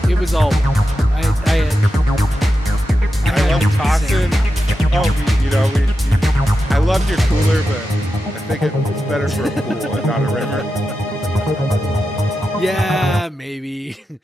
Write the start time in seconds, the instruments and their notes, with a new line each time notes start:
0.04 acid bass G#2, kick, closed hi-hat, cabasa
0.16 acid bass G#3, closed hi-hat
0.27 sub bass G#1, closed hi-hat, open hi-hat, cabasa
0.40 acid bass G#2, mid tom, cabasa
0.51 acid bass D#3, kick, cross-stick, snare, clap, closed hi-hat, cabasa
0.64 acid bass C#3, snare, closed hi-hat
0.75 sub bass G#1, acid bass G#2, closed hi-hat, open hi-hat, cabasa
0.87 snare, closed hi-hat, cabasa
0.99 acid bass G#2, kick, closed hi-hat, cabasa
1.23 sub bass G#1, acid bass G#2, closed hi-hat, open hi-hat, cabasa
1.35 closed hi-hat, cabasa
1.46 acid bass G#2, kick, snare, clap, closed hi-hat, cabasa
1.59 acid bass G#3, closed hi-hat, mid tom
1.70 sub bass G#2, cross-stick, closed hi-hat, open hi-hat, cabasa
1.83 acid bass G#2, snare, closed hi-hat, cabasa
1.94 acid bass D#3, kick, closed hi-hat, cabasa
2.06 acid bass C#3, closed hi-hat
2.17 sub bass G#1, acid bass G#2, closed hi-hat, open hi-hat, cabasa
2.30 snare, cabasa
2.41 acid bass G#2, kick, cross-stick, snare, clap, closed hi-hat, cabasa
2.54 closed hi-hat
2.65 sub bass G#1, acid bass G#2, closed hi-hat, open hi-hat, cabasa
2.78 closed hi-hat, cabasa
2.89 acid bass G#2, kick, closed hi-hat, cabasa
3.02 acid bass G#3, cross-stick
3.13 sub bass G#1, closed hi-hat, open hi-hat, cabasa
3.25 acid bass G#2, cabasa
3.37 acid bass D#3, kick, snare, clap, closed hi-hat, cabasa
3.49 acid bass C#3, closed hi-hat
3.60 acid bass G#2, sub bass G#2, cross-stick, closed hi-hat, mid tom, open hi-hat, cabasa
3.73 closed hi-hat, cabasa
3.85 acid bass G#2, kick, closed hi-hat, cabasa
3.97 closed hi-hat
4.08 sub bass G#1, acid bass G#2, closed hi-hat, open hi-hat, cabasa
4.21 mid tom, cabasa
4.32 acid bass G#2, kick, cross-stick, snare, clap, closed hi-hat, cabasa
4.45 acid bass G#3, snare, closed hi-hat
4.56 sub bass G#1, snare, closed hi-hat, open hi-hat, cabasa
4.68 acid bass G#2, snare, closed hi-hat, cabasa
4.80 acid bass D#3, kick, closed hi-hat, cabasa
4.92 acid bass C#3
5.03 sub bass G#1, acid bass G#2, snare, closed hi-hat, open hi-hat, cabasa
5.16 closed hi-hat, cabasa
5.27 acid bass G#2, kick, snare, clap, closed hi-hat, cabasa
5.40 closed hi-hat, mid tom
5.51 sub bass G#2, acid bass G#2, cross-stick, closed hi-hat, open hi-hat, cabasa
5.64 snare, closed hi-hat, cabasa
5.75 acid bass G#2, kick, closed hi-hat, cabasa
5.88 acid bass G#3, closed hi-hat
5.99 sub bass G#1, closed hi-hat, open hi-hat, cabasa
6.11 acid bass G#2, closed hi-hat, mid tom, cabasa
6.23 acid bass D#3, kick, cross-stick, snare, clap, closed hi-hat, cabasa
6.35 acid bass C#3, closed hi-hat
6.46 sub bass G#1, acid bass G#2, closed hi-hat, open hi-hat, cabasa
6.59 snare, closed hi-hat, cabasa
6.70 acid bass G#2, kick, closed hi-hat, cabasa
6.83 cross-stick, closed hi-hat
6.94 sub bass G#1, acid bass G#3, snare, closed hi-hat, open hi-hat, cabasa
7.00 snare, closed hi-hat
7.07 snare, closed hi-hat, cabasa
7.12 snare, closed hi-hat
7.18 acid bass G#2, kick, snare, clap, closed hi-hat, high tom, cabasa
7.30 acid bass G#2, closed hi-hat, high tom
7.42 sub bass G#2, cross-stick, closed hi-hat, mid tom, open hi-hat, cabasa
7.54 acid bass G#1, closed hi-hat, mid tom, cabasa
7.66 acid bass G#2, string section G#3, cabasa
7.90 acid bass G#2, cabasa
7.94 string section G#4
8.02 mid tom, cabasa
8.13 acid bass G#2, cabasa
8.26 acid bass G#3
8.38 cabasa
8.50 acid bass G#2, cabasa
8.61 acid bass D#3, cabasa
8.73 acid bass C#3
8.80 string section D#5 D#6
8.85 acid bass G#2, cabasa
8.98 cabasa
9.09 acid bass G#2, cabasa
9.21 mid tom
9.32 acid bass G#2, cabasa
9.46 cabasa
9.56 acid bass G#2, cabasa
9.69 acid bass G#3
9.81 cabasa
9.92 acid bass G#2, cabasa
10.04 acid bass D#3, cabasa
10.16 acid bass C#3
10.28 acid bass G#2, cabasa
10.41 cabasa
10.51 acid bass G#2, cabasa
10.75 acid bass G#2, cabasa
10.88 cabasa
10.99 acid bass G#2, cabasa
11.11 acid bass G#3
11.23 mid tom, cabasa
11.35 acid bass G#2, cabasa
11.46 acid bass D#3, cabasa
11.59 acid bass C#3
11.70 acid bass G#2, cabasa
11.83 mid tom, cabasa
11.94 acid bass G#2, cabasa
12.18 acid bass G#2, cabasa
12.31 cabasa
12.42 acid bass G#2, cabasa
12.54 acid bass G#3
12.66 cabasa
12.78 acid bass G#2, cabasa
12.89 acid bass D#3, cabasa
13.02 acid bass C#3, mid tom
13.13 acid bass G#2, cabasa